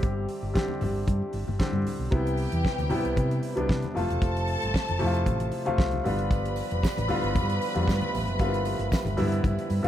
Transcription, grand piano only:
Already playing: D3 G3 C4 G4
0.54 D3 G3 C4 G4
1.59 D3 G3 C4 G4
2.11 C3 G3 B3 E4
2.90 C3 G3 B3 E4
3.55 C3 G3 B3 D4
3.95 C3 F3 A3 F4
4.99 C3 F3 A3 E4
5.07 F4
5.65 C3 F3 A3 F4
6.04 D3 G3 B3 F4
7.08 D3 G3 B3 F4
7.74 D3 G3 A3 F4
7.82 B3
8.39 D3 G3 A#3 F4
8.46 B3
9.17 D3 G3 B3 E4
9.83 D3 G3 B3

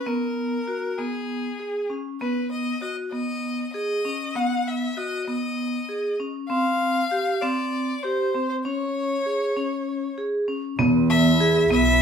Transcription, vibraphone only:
0.06 B3
0.68 F#4
0.98 B3
1.60 G#4
1.90 C#4
2.21 B3
2.82 F#4
3.13 B3
3.74 G#4
4.05 C#4
4.36 B3
4.97 F#4
5.28 B3
5.89 G#4
6.20 C#4
6.50 C4
7.11 G4
7.42 C4
8.04 G4
8.35 C4
8.65 C#4
9.26 G#4
9.57 C#4
10.18 G#4
10.48 C#4
10.79 B3
11.40 G#4
11.70 B3

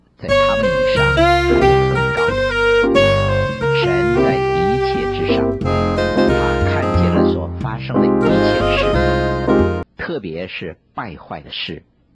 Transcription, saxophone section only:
0.30 C#5
0.63 C5
0.96 A#4
1.17 F4
1.61 G4
1.95 A#4
2.16 A#4
2.29 C5
2.50 A#4
2.95 C#5
3.28 C5
3.61 A#4
3.82 F4
4.16 G4
5.64 F3 C4 D#4 G#4
5.96 G#3 D#4 F4 C5
6.17 G#3 D#4 F4 C5
6.28 G#3 D#4 F4 A#4
6.82 F3 C4 D#4 G#4
8.23 A#4
8.28 G#3 D#4 F4 C5
8.59 C4 F4 G#4 D#5
8.77 C4 G#4 C#5 D#5
8.81 F4
8.92 G#3 D#4 F4 C5
9.47 G#3 D#4 F4 A#4

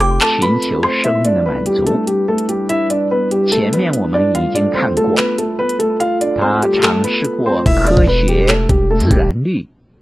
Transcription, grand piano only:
0.01 G4 G5
0.21 A4 A5
0.42 B4 B5
0.84 C5 C6
1.04 E4 E5
1.25 D4 D5
1.46 B3 B4
1.66 G3 G4
1.86 A3 A4
2.07 G3 G4
2.28 A3 A4
2.49 G3 G4
2.69 E4 E5
2.90 D4 D5
3.11 B3 B4
3.31 G3 G4
3.52 A3 A4
3.73 B3 B4
4.14 D4 D5
4.35 F4 F5
4.55 D4 D5
4.75 C4 C5
4.97 A3 A4
5.18 B3 B4
5.38 A3 A4
5.59 B3 B4
5.79 A3 A4
6.00 F4 F5
6.21 D4 D5
6.41 C4 C5
6.62 G3 G4
6.83 A3 A4
7.04 B3 B4
7.46 C4 C5
7.66 E4 E5
7.87 D4 D5
8.08 B3 B4
8.28 G3 G4
8.48 A3 A4
8.69 G3 G4
8.90 A3 A4
9.11 G3 G4

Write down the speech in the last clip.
寻求生命的满足。前面我们已经看过，他尝试过科学。自然律、